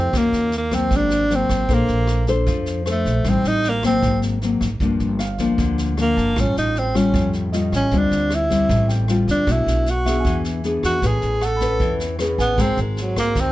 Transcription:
Already playing: F2 C3 A3 C4 E4 G4
0.13 D#2 D#3 A#3 C#4 F#4, kick, cross-stick, snare
0.18 A#3
0.33 D#2, snare
0.52 snare
0.58 A#3
0.71 F#3 A#3 C4, kick, cross-stick, snare
0.91 G#1 G#2, kick, snare
0.96 D4
1.10 snare
1.30 F#3 A#3 C4, snare
1.35 C4
1.49 G#1, kick, cross-stick, snare
1.69 A#1 A#3 D4 A4 C5, kick, snare
1.74 A#3
1.88 A#1, snare
2.07 cross-stick, snare
2.27 D4 A4 C5, kick, snare
2.46 F2 F3, kick, snare
2.66 snare
2.86 D4 A4 C5, cross-stick, snare
2.91 A3
3.05 A#1, kick, snare
3.24 A1 A2 G3 C4 D#4, kick, cross-stick, snare
3.29 C4
3.44 A1 D#4, snare
3.64 snare
3.69 A#3
3.83 F#3 A#3 C4, kick, cross-stick, snare
4.02 G#1 G#2, kick, snare
4.22 snare
4.42 F#3 A#3 C4, snare
4.61 G#1, kick, cross-stick, snare
4.80 G1 G2 F3 A#3 D4, kick, snare
5.00 G1, snare
5.19 F5, cross-stick, snare
5.38 F3 A#3 D4, kick, snare
5.58 D2 D3, kick, snare
5.78 snare
5.97 F3 A#3 D4, cross-stick, snare
6.01 A#3
6.17 G1 A5, kick, snare
6.36 A1 A2 G3 C#4 F4, kick, cross-stick, snare
6.41 C#4
6.56 A1 D#4, snare
6.75 C4, snare
6.95 G3 C#4 F4, kick, cross-stick, snare
7.14 F2 A2, kick, snare
7.33 snare
7.52 G3 C#4 F4 D#5, snare
7.72 A1 C#4, kick, cross-stick, snare
7.91 D2 D3 G3 C4 F4, kick, snare
7.97 D4
8.11 D2, snare
8.30 cross-stick, snare
8.35 E4
8.50 G3 C4, kick, snare
8.69 A1 A2, kick, snare
8.89 G5, snare
9.08 G3 C4 F4, cross-stick, snare
9.28 D2 D4, kick, snare
9.47 B1 B2 A3 D4 F#4, kick, cross-stick, snare
9.52 E4
9.66 B1, snare
9.86 snare
9.90 F#4
10.06 B3 D4 G#4 E5, kick, cross-stick, snare
10.20 G#5
10.25 E2 E3, kick, snare
10.44 snare
10.64 B3 D4 G#4, snare
10.83 E2 F#4, kick, cross-stick, snare
11.02 A1 A3 C#4 G#4 B4, kick, snare
11.06 G#4
11.22 A1, snare
11.41 F#5, cross-stick, snare
11.46 A4
11.57 B5, kick, snare
11.61 C#4 B4
11.80 E2 E3, kick, snare
12.00 snare
12.19 C#4 G#4 B4, cross-stick, snare
12.38 A1 B3 G#5, kick, snare
12.58 G#1 G#3 C4 F#4 A#4, kick, cross-stick, snare
12.62 C4
12.77 G#1, snare
12.82 D#3
12.97 snare
13.01 F#3
13.16 A#3 C4 F#4 A#4, kick, cross-stick, snare
13.35 D#2 D#3, kick, snare
13.41 C4

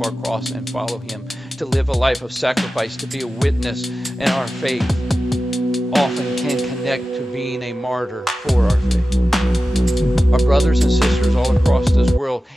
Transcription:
Already playing: B3 C4 G4 D5
0.04 closed hi-hat
0.25 closed hi-hat
0.46 closed hi-hat
0.67 closed hi-hat
0.88 closed hi-hat
1.09 closed hi-hat
1.30 closed hi-hat
1.51 closed hi-hat
1.72 B3 F#4 B4, kick, closed hi-hat
1.94 kick, closed hi-hat
2.15 closed hi-hat
2.36 closed hi-hat
2.57 snare, closed hi-hat
2.78 closed hi-hat
2.99 closed hi-hat
3.11 shaker
3.20 closed hi-hat
3.42 kick, closed hi-hat
3.63 closed hi-hat
3.84 closed hi-hat
4.05 closed hi-hat, shaker
4.26 snare, closed hi-hat, shaker
4.47 closed hi-hat
4.68 closed hi-hat
4.80 kick, snare
4.90 kick, closed hi-hat
5.11 kick, closed hi-hat
5.32 kick, closed hi-hat
5.53 closed hi-hat
5.74 closed hi-hat
5.95 snare, closed hi-hat
6.16 closed hi-hat
6.38 closed hi-hat
6.49 shaker
6.59 closed hi-hat
8.28 clap
8.49 B1 B3 F#4 B4, kick, closed hi-hat
8.70 kick, closed hi-hat
8.91 closed hi-hat
9.12 closed hi-hat
9.33 snare, clap, closed hi-hat
9.55 closed hi-hat
9.66 B1
9.76 closed hi-hat
9.88 shaker
9.97 F#1, closed hi-hat
10.18 B1, kick, closed hi-hat
10.39 closed hi-hat
10.60 closed hi-hat
10.81 closed hi-hat, shaker
11.02 snare, clap, closed hi-hat, shaker
11.14 C2
11.23 closed hi-hat
11.45 closed hi-hat
11.56 B1, kick
11.66 kick, closed hi-hat
11.87 B1 E4, kick, closed hi-hat
12.08 kick, closed hi-hat

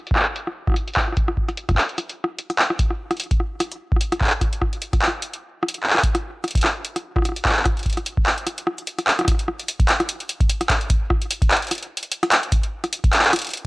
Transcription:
0.07 closed hi-hat
0.11 kick
0.16 cross-stick, clap
0.19 clap
0.22 clap
0.36 closed hi-hat
0.47 cross-stick
0.67 kick, cross-stick
0.70 cross-stick
0.72 cross-stick
0.74 cross-stick, closed hi-hat
0.88 closed hi-hat
0.94 kick, cross-stick, clap, closed hi-hat
1.00 cross-stick, closed hi-hat
1.08 cross-stick
1.12 cross-stick
1.17 kick, closed hi-hat
1.28 cross-stick
1.37 kick
1.49 cross-stick, closed hi-hat
1.57 closed hi-hat
1.69 kick, cross-stick, closed hi-hat
1.71 kick
1.75 kick, clap
1.89 closed hi-hat
1.98 cross-stick, closed hi-hat
2.09 closed hi-hat
2.24 cross-stick
2.39 closed hi-hat
2.50 cross-stick, closed hi-hat
2.59 clap
2.70 cross-stick
2.79 kick, closed hi-hat
2.90 cross-stick
3.11 cross-stick, closed hi-hat
3.17 closed hi-hat
3.20 closed hi-hat
3.23 closed hi-hat
3.31 kick, closed hi-hat
3.40 cross-stick
3.60 cross-stick, closed hi-hat
3.72 closed hi-hat
3.92 kick
3.96 cross-stick
4.01 closed hi-hat
4.12 cross-stick, closed hi-hat
4.21 kick, clap
4.24 clap
4.27 clap
4.30 clap
4.41 kick, cross-stick, closed hi-hat
4.53 closed hi-hat
4.62 kick, cross-stick
4.73 closed hi-hat
4.82 closed hi-hat
4.93 kick, cross-stick, closed hi-hat
5.02 clap
5.08 cross-stick
5.22 closed hi-hat
5.34 closed hi-hat
5.63 cross-stick
5.68 closed hi-hat
5.74 closed hi-hat
5.83 clap
5.90 clap
5.95 cross-stick, clap
6.03 kick, closed hi-hat
6.15 cross-stick, closed hi-hat
6.44 cross-stick, closed hi-hat
6.48 closed hi-hat
6.51 closed hi-hat
6.55 kick, closed hi-hat
6.58 closed hi-hat
6.61 cross-stick, clap, closed hi-hat
6.85 closed hi-hat
6.96 cross-stick, closed hi-hat
7.16 kick, cross-stick
7.18 cross-stick
7.22 cross-stick
7.25 cross-stick, closed hi-hat
7.29 cross-stick
7.32 cross-stick
7.36 closed hi-hat
7.45 kick, cross-stick, clap
7.49 cross-stick, clap
7.52 cross-stick, clap
7.57 clap
7.59 clap
7.63 kick, cross-stick, clap, closed hi-hat
7.77 closed hi-hat
7.79 closed hi-hat
7.83 kick, closed hi-hat
7.86 closed hi-hat
7.90 closed hi-hat
7.93 closed hi-hat
7.97 cross-stick, closed hi-hat
8.06 closed hi-hat
8.17 kick
8.26 clap
8.38 closed hi-hat
8.47 cross-stick, closed hi-hat
8.58 closed hi-hat
8.67 cross-stick
8.78 closed hi-hat
8.87 closed hi-hat
8.99 cross-stick, closed hi-hat
9.07 clap
9.19 cross-stick, closed hi-hat
9.21 cross-stick
9.25 kick, cross-stick
9.28 cross-stick, closed hi-hat
9.32 cross-stick
9.35 cross-stick
9.39 closed hi-hat
9.48 cross-stick
9.60 closed hi-hat
9.68 closed hi-hat
9.80 kick, closed hi-hat
9.89 clap, closed hi-hat
10.00 cross-stick, closed hi-hat
10.09 closed hi-hat
10.20 closed hi-hat
10.29 closed hi-hat
10.40 kick, closed hi-hat
10.49 closed hi-hat
10.61 cross-stick, closed hi-hat
10.70 kick, clap, closed hi-hat
10.81 closed hi-hat
10.90 kick, closed hi-hat
11.10 kick, cross-stick
11.22 closed hi-hat
11.31 closed hi-hat
11.42 kick, closed hi-hat
11.51 clap, closed hi-hat
11.57 closed hi-hat
11.62 closed hi-hat
11.65 closed hi-hat
11.67 closed hi-hat
11.71 cross-stick, closed hi-hat
11.75 closed hi-hat
11.78 closed hi-hat
11.83 closed hi-hat
11.97 closed hi-hat
12.03 closed hi-hat
12.12 closed hi-hat
12.23 cross-stick, closed hi-hat
12.32 clap, closed hi-hat
12.43 closed hi-hat
12.52 kick, closed hi-hat
12.63 closed hi-hat
12.84 cross-stick, closed hi-hat
12.93 closed hi-hat
13.04 kick, closed hi-hat
13.13 clap, closed hi-hat
13.19 clap
13.24 clap, closed hi-hat
13.29 clap
13.33 cross-stick, closed hi-hat
13.36 closed hi-hat
13.39 closed hi-hat
13.42 closed hi-hat
13.45 closed hi-hat
13.47 closed hi-hat
13.49 closed hi-hat
13.51 closed hi-hat
13.54 closed hi-hat
13.57 closed hi-hat

